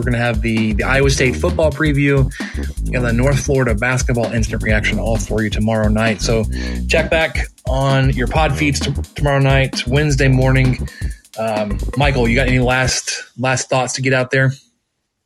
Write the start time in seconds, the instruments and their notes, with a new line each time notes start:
0.02 wobble bass B1, kick, closed hi-hat, shaker
0.11 shaker
0.25 closed hi-hat, shaker
0.34 kick, open hi-hat
0.48 closed hi-hat, shaker
0.57 snare, shaker
0.71 kick, shaker
0.80 wobble bass F#1, open hi-hat
0.94 open hi-hat, shaker
1.03 wobble bass D#2, kick, shaker
1.17 closed hi-hat, shaker
1.26 open hi-hat
1.40 closed hi-hat, shaker
1.49 cross-stick, snare, shaker
1.63 wobble bass D#2, closed hi-hat, shaker
1.72 open hi-hat
1.85 wobble bass D#2, kick, closed hi-hat, shaker
1.94 shaker
2.09 closed hi-hat, shaker
2.17 wobble bass F#2, kick, open hi-hat
2.31 closed hi-hat, shaker
2.40 snare, shaker
2.54 wobble bass C#2, shaker
2.63 open hi-hat
2.77 wobble bass G#1, closed hi-hat, shaker
2.86 shaker
3.00 closed hi-hat, shaker
3.09 open hi-hat
3.23 closed hi-hat, shaker
3.32 cross-stick, snare, shaker
3.46 wobble bass C#2, closed hi-hat, shaker
3.55 open hi-hat
3.69 wobble bass C#2, kick, closed hi-hat, shaker
3.78 shaker
3.92 closed hi-hat, shaker
4.00 kick, open hi-hat
4.15 closed hi-hat, shaker
4.24 snare, shaker
4.37 kick, closed hi-hat, shaker
4.46 wobble bass G#1, open hi-hat
4.61 open hi-hat, shaker
4.69 wobble bass F#1, kick, shaker
4.83 closed hi-hat, shaker
4.92 open hi-hat
5.06 closed hi-hat, shaker
5.15 cross-stick, snare, shaker
5.29 wobble bass F#1, closed hi-hat, shaker
5.38 open hi-hat
5.52 wobble bass F#1, kick, closed hi-hat, shaker
5.61 shaker
5.75 closed hi-hat, shaker
5.84 wobble bass B1, kick, open hi-hat
5.98 closed hi-hat, shaker
6.07 snare, shaker
6.21 wobble bass F#1, shaker
6.30 open hi-hat
6.44 wobble bass B1, closed hi-hat, shaker
6.52 shaker
6.67 closed hi-hat, shaker
6.75 open hi-hat
6.89 closed hi-hat, shaker
6.98 cross-stick, snare, shaker
7.12 wobble bass B1, closed hi-hat, shaker
7.21 open hi-hat
7.35 wobble bass B1, kick, closed hi-hat, shaker
7.44 shaker
7.58 closed hi-hat, shaker
7.67 kick, open hi-hat
7.81 closed hi-hat, shaker
7.90 snare, shaker
8.04 kick, shaker
8.13 wobble bass F#1, open hi-hat
8.27 open hi-hat, shaker
8.36 wobble bass D#2, kick, shaker
8.50 closed hi-hat, shaker
8.58 open hi-hat
8.72 closed hi-hat, shaker
8.81 cross-stick, snare, shaker
8.95 wobble bass D#2, closed hi-hat, shaker
9.04 open hi-hat
9.18 wobble bass D#2, kick, closed hi-hat, shaker
9.27 shaker
9.41 closed hi-hat, shaker
9.50 wobble bass F#2, kick, open hi-hat
9.64 closed hi-hat, shaker
9.73 snare, shaker
9.87 wobble bass C#2, shaker
9.96 open hi-hat
10.10 wobble bass G#1, closed hi-hat, shaker
10.19 shaker
10.33 closed hi-hat, shaker
10.42 open hi-hat
10.56 closed hi-hat, shaker
10.65 cross-stick, snare, shaker
10.79 wobble bass C#2, closed hi-hat, shaker
10.88 cross-stick, open hi-hat
11.02 wobble bass C#2, kick, closed hi-hat, shaker
11.11 shaker
11.25 closed hi-hat, shaker
11.34 open hi-hat
11.48 closed hi-hat, shaker
11.56 cross-stick, snare, shaker
11.70 wobble bass G#1, cross-stick, shaker
11.79 wobble bass G#1, open hi-hat
11.93 cross-stick, open hi-hat, shaker
12.02 wobble bass F#1, kick, crash, shaker
12.16 closed hi-hat, shaker
12.25 open hi-hat
12.39 closed hi-hat, shaker
12.48 cross-stick, snare, shaker
12.62 wobble bass F#1, closed hi-hat, shaker
12.71 open hi-hat
12.85 wobble bass F#1, kick, closed hi-hat, shaker